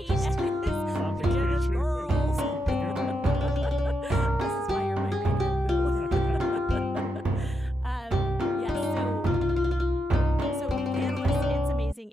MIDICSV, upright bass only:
0, 0, Header, 1, 2, 480
1, 0, Start_track
1, 0, Tempo, 571973
1, 78, Time_signature, 7, 3, 24, 8
1, 10010, End_track
2, 0, Start_track
2, 0, Title_t, "Upright bass"
2, 0, Program_c, 0, 32
2, 77, Note_on_c, 0, 36, 80
2, 264, Note_off_c, 0, 36, 0
2, 554, Note_on_c, 0, 43, 79
2, 929, Note_off_c, 0, 43, 0
2, 1032, Note_on_c, 0, 36, 75
2, 1595, Note_off_c, 0, 36, 0
2, 1751, Note_on_c, 0, 36, 80
2, 1942, Note_off_c, 0, 36, 0
2, 2234, Note_on_c, 0, 43, 75
2, 2611, Note_off_c, 0, 43, 0
2, 2721, Note_on_c, 0, 36, 77
2, 3282, Note_off_c, 0, 36, 0
2, 3443, Note_on_c, 0, 36, 88
2, 3631, Note_off_c, 0, 36, 0
2, 3930, Note_on_c, 0, 43, 77
2, 4301, Note_off_c, 0, 43, 0
2, 4410, Note_on_c, 0, 36, 74
2, 4967, Note_off_c, 0, 36, 0
2, 5128, Note_on_c, 0, 36, 78
2, 5314, Note_off_c, 0, 36, 0
2, 5611, Note_on_c, 0, 43, 72
2, 5981, Note_off_c, 0, 43, 0
2, 6087, Note_on_c, 0, 36, 67
2, 6644, Note_off_c, 0, 36, 0
2, 6807, Note_on_c, 0, 36, 80
2, 6992, Note_off_c, 0, 36, 0
2, 7284, Note_on_c, 0, 43, 76
2, 7655, Note_off_c, 0, 43, 0
2, 7763, Note_on_c, 0, 36, 76
2, 8319, Note_off_c, 0, 36, 0
2, 8484, Note_on_c, 0, 36, 84
2, 8668, Note_off_c, 0, 36, 0
2, 8966, Note_on_c, 0, 43, 78
2, 9334, Note_off_c, 0, 43, 0
2, 9446, Note_on_c, 0, 36, 75
2, 9998, Note_off_c, 0, 36, 0
2, 10010, End_track
0, 0, End_of_file